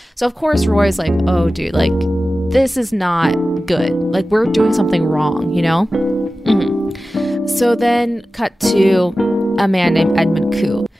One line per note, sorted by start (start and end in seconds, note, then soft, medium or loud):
0.53 0.85 D#2 medium
0.53 0.86 F#3 medium
0.53 0.86 A#3 medium
0.53 0.86 C#4 medium
0.53 0.87 F4 medium
0.53 0.87 G#4 medium
1.07 1.48 D#2 medium
1.07 1.48 F#3 medium
1.07 1.48 A#3 medium
1.07 1.48 C#4 medium
1.07 1.49 F4 medium
1.07 1.49 G#4 medium
1.74 2.56 D#2 medium
1.74 2.56 F#3 medium
1.74 2.56 A#3 medium
1.74 2.56 C#4 medium
1.74 2.57 F4 medium
1.74 2.57 A#4 medium
3.23 3.55 F3 medium
3.23 3.55 C4 medium
3.23 3.56 D4 medium
3.23 3.56 E4 medium
3.23 3.56 A4 medium
3.77 4.18 F3 medium
3.77 4.18 C4 medium
3.77 4.18 D4 medium
3.77 4.19 E4 medium
3.77 4.19 B4 medium
4.44 4.58 F3 medium
4.44 4.59 C4 medium
4.44 4.57 D4 medium
4.44 4.59 E4 medium
4.44 4.59 A4 medium
4.57 5.67 G3 medium
4.57 5.68 B3 medium
4.57 5.68 D4 medium
4.57 5.68 F4 medium
4.57 5.68 A4 loud
5.92 6.25 G3 medium
5.92 6.25 C4 medium
5.92 6.25 D4 medium
5.92 6.26 E4 medium
5.92 6.26 B4 medium
6.46 6.87 G3 medium
6.46 6.87 C4 medium
6.46 6.88 D4 medium
6.46 6.88 E4 medium
6.46 6.88 G4 medium
7.14 7.95 G3 medium
7.14 7.95 C4 medium
7.14 7.96 D4 medium
7.14 7.96 E4 medium
7.14 7.96 D5 medium
8.63 8.95 G#3 medium
8.63 8.95 B3 medium
8.63 8.95 D#4 medium
8.63 8.96 F#4 medium
8.63 8.96 A#4 medium
9.17 9.57 G#3 medium
9.17 9.58 B3 medium
9.17 9.58 D#4 medium
9.17 9.58 F#4 medium
9.17 9.59 A#4 medium
9.84 9.96 G#3 medium
9.84 9.98 B3 medium
9.84 9.98 D#4 medium
9.84 9.99 F#4 medium
9.84 9.99 A#4 medium
9.98 10.86 G#3 medium
9.98 10.86 C#4 medium
9.98 10.86 D#4 medium
9.98 10.06 E4 medium
9.98 10.86 B4 loud
10.06 10.86 F4 medium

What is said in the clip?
So of course Roy's like, "Oh dude, like this is not good. Like we're doing something wrong, you know?" Mm-hmm. So then cut to a man named Edmund Koo.